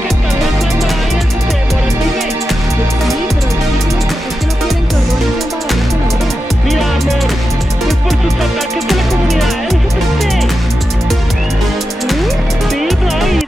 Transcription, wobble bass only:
0.10 0.49 D#1 loud
0.50 0.69 G1 loud
0.70 1.09 D#1 loud
1.10 1.49 A#1 loud
1.70 2.09 D#1 medium
2.50 2.69 D#1 loud
2.70 3.09 A#1 loud
3.30 3.69 D#1 loud
3.70 3.89 G1 loud
3.90 4.09 D#1 loud
4.70 4.79 F1 loud
4.81 4.89 A#1 loud
4.90 5.29 A#1 loud
5.70 5.89 A#1 loud
5.90 6.29 F1 loud
6.50 6.89 A#1 loud
6.90 7.09 D2 loud
7.10 7.49 A#1 loud
7.50 7.89 F1 medium
8.10 8.49 A#1 loud
8.90 9.09 A#1 loud
9.10 9.49 F1 loud
9.70 10.09 A#1 loud
10.10 10.29 D2 loud
10.30 11.09 A#1 loud
11.10 11.29 D2 medium
11.30 11.69 G#1 loud
12.10 12.29 G#1 loud
12.30 12.69 D#1 loud
12.90 13.29 G#1 medium
13.30 13.41 C2 loud

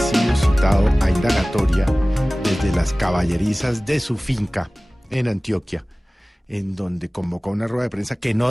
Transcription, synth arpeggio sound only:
0.14 0.22 F5 medium
0.29 0.36 G#5 medium
0.43 0.51 C#6 loud
0.57 0.65 F6 medium
0.72 0.80 F3 medium
0.86 0.94 G#3 medium
1.01 1.08 C#4 medium
1.15 1.23 F4 medium
1.30 1.37 F5 medium
1.44 1.52 G#5 medium
1.58 1.66 C#6 medium
1.73 1.81 F6 loud
1.87 1.95 D#3 medium
2.02 2.09 G3 medium
2.16 2.24 C4 medium
2.31 2.38 D#4 medium
2.45 2.53 D#5 medium
2.59 2.67 G5 medium
2.74 2.81 C6 loud
2.88 2.96 D#6 medium
3.03 3.10 D#3 medium
3.17 3.25 G3 medium
3.31 3.39 C4 medium
3.46 3.54 D#4 medium
3.60 3.68 D#5 medium
3.75 3.83 G5 medium
3.89 3.97 C#6 medium
4.04 4.11 F6 loud
4.18 4.26 F3 medium
4.33 4.40 A#3 medium
4.47 4.55 C#4 medium
4.61 4.69 F4 medium
4.76 4.83 F5 medium
4.90 4.98 A#5 medium
5.05 5.12 C#6 loud
5.19 5.27 F6 medium
5.34 5.41 F3 medium
5.48 5.56 A#3 medium
5.62 5.70 C#4 medium
5.77 5.85 F4 medium
5.91 5.99 F5 loud
6.06 6.13 A#5 medium
6.20 6.28 C#6 medium
6.35 6.42 F6 loud

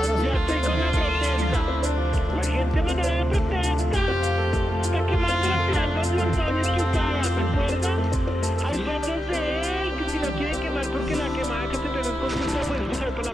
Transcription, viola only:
0.00 0.36 A4 loud
0.34 1.56 F4 loud
1.54 1.86 E4 medium
1.84 2.44 D4 medium
3.94 4.80 G4 loud
5.07 5.16 G4 medium
5.15 5.75 F4 loud
5.74 6.06 D4 loud
6.05 8.44 C4 medium
8.73 11.15 G4 medium
11.13 13.23 E4 medium

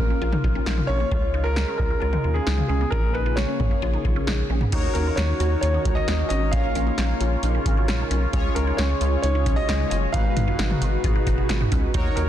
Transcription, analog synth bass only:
0.00 0.15 A#1 medium
0.21 0.37 A#1 loud
0.44 0.60 B1 medium
0.66 0.82 A#1 loud
0.89 1.05 A#1 loud
1.11 1.65 C#2 loud
1.79 1.95 C#2 loud
2.02 2.18 C#2 loud
2.25 2.40 D#2 medium
2.47 2.63 C#2 medium
2.69 2.85 C#2 loud
2.92 3.46 A#1 loud
3.60 3.76 A#1 medium
3.82 3.98 A#1 loud
4.05 4.20 B1 medium
4.27 4.43 A#1 loud
4.50 4.66 A#1 loud
4.72 4.88 D#2 loud
4.95 5.11 D#2 loud
5.17 5.33 D#2 loud
5.40 5.56 D#2 loud
5.63 5.78 D#2 loud
5.85 6.01 C#2 medium
6.08 6.23 D#2 loud
6.30 6.54 G#1 loud
6.53 6.69 A#1 loud
6.75 6.91 A#1 loud
6.98 7.14 A#1 medium
7.21 7.36 A#1 medium
7.43 7.59 A#1 loud
7.66 7.89 G#1 medium
7.88 8.04 A#1 medium
8.11 8.26 B1 medium
8.33 8.49 C#2 loud
8.56 8.72 C#2 loud
8.79 8.94 C#2 loud
9.01 9.17 C#2 loud
9.23 9.48 C#2 loud
9.46 9.62 B1 medium
9.69 9.85 C#2 loud
9.91 10.07 F#1 medium
10.14 10.30 G#1 loud
10.37 10.52 G#1 loud
10.59 10.75 G#1 loud
10.82 10.97 G#1 loud
11.04 11.20 G#1 loud
11.27 11.42 F#1 medium
11.49 11.65 G#1 medium
11.72 11.88 C#2 loud
11.94 12.10 D#2 loud
12.17 12.29 D#2 loud

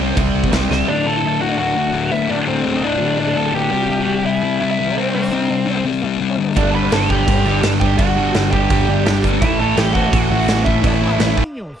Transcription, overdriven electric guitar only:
0.00 0.14 C3 loud
0.00 0.15 G3 medium
0.00 0.16 C4 medium
0.16 0.50 C3 loud
0.16 0.51 G3 loud
0.16 0.51 C4 loud
0.51 0.68 C3 medium
0.51 0.69 G3 medium
0.51 0.70 C4 medium
0.70 0.87 C3 medium
0.70 0.87 G3 medium
0.70 0.87 C4 loud
6.57 6.73 G2 loud
6.57 6.73 D3 loud
6.57 6.75 G3 loud
6.74 6.92 G2 medium
6.74 6.91 D3 medium
6.74 6.93 G3 loud
6.92 7.09 G2 medium
6.92 7.09 D3 medium
6.92 7.10 G3 loud
7.10 7.26 G2 medium
7.10 7.27 D3 medium
7.10 7.27 G3 loud
7.27 7.43 G2 loud
7.27 7.44 D3 medium
7.27 7.45 G3 loud
7.45 7.61 G2 medium
7.45 7.62 D3 loud
7.45 7.62 G3 loud
7.62 7.79 G2 medium
7.62 7.80 D3 medium
7.62 7.81 G3 loud
7.80 7.97 G2 medium
7.80 7.98 D3 medium
7.80 7.98 G3 loud
7.98 8.14 G2 loud
7.98 8.15 D3 loud
7.98 8.16 G3 loud
8.16 8.33 G2 loud
8.16 8.34 D3 medium
8.16 8.35 G3 loud
8.34 8.51 G2 loud
8.34 8.51 D3 loud
8.34 8.52 G3 loud
8.52 8.69 G2 medium
8.52 8.70 D3 medium
8.52 8.70 G3 loud
8.70 8.87 G2 medium
8.70 8.87 D3 loud
8.70 8.88 G3 loud
8.88 9.04 G2 loud
8.88 9.05 D3 loud
8.88 9.05 G3 loud
9.05 9.22 G2 medium
9.05 9.23 D3 medium
9.05 9.23 G3 medium
9.24 9.41 G2 loud
9.24 9.41 D3 loud
9.24 9.41 G3 loud
9.41 9.58 A2 loud
9.41 9.59 E3 loud
9.41 9.60 A3 loud
9.59 9.76 A2 medium
9.59 9.76 E3 medium
9.59 9.77 A3 medium
9.76 9.94 A2 loud
9.76 9.95 E3 loud
9.76 9.95 A3 loud
9.95 10.11 A2 medium
9.95 10.12 E3 loud
9.95 10.13 A3 loud
10.12 10.28 A2 medium
10.12 10.29 E3 medium
10.12 10.31 A3 loud
10.30 10.46 A2 loud
10.30 10.47 E3 loud
10.30 10.49 A3 loud
10.47 10.64 A2 medium
10.47 10.65 E3 medium
10.47 10.66 A3 loud
10.65 10.82 A2 medium
10.65 10.83 E3 loud
10.65 10.83 A3 loud
10.83 11.00 A2 loud
10.83 11.01 E3 loud
10.83 11.01 A3 loud
11.01 11.17 A2 medium
11.01 11.18 E3 medium
11.01 11.19 A3 loud
11.19 11.36 A2 loud
11.19 11.37 E3 loud
11.19 11.37 A3 loud
11.37 11.44 A2 medium
11.37 11.44 E3 medium
11.37 11.44 A3 loud

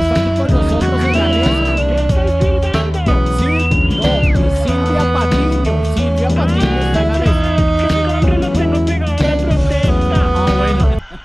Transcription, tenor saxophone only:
0.00 0.44 E4 loud
0.45 0.52 D4 medium
0.51 0.83 D#4 loud
0.81 1.13 F#4 loud
1.15 1.80 E4 loud
1.78 2.12 D4 loud
2.11 2.74 C#4 loud
2.75 2.89 A3 medium
3.08 3.74 B3 loud
4.04 4.37 D4 loud
4.35 4.69 C#4 medium
4.68 5.64 B3 loud
5.66 6.01 A3 medium
6.00 6.30 C#4 medium
6.58 6.64 G4 medium
6.63 6.94 F#4 loud
6.95 7.25 E4 medium
7.27 8.25 D#4 loud
8.23 8.58 C#4 medium
8.57 8.88 E4 medium
9.24 9.58 D4 loud
9.56 9.90 C#4 medium
9.89 10.85 B3 loud
10.84 10.99 A3 medium

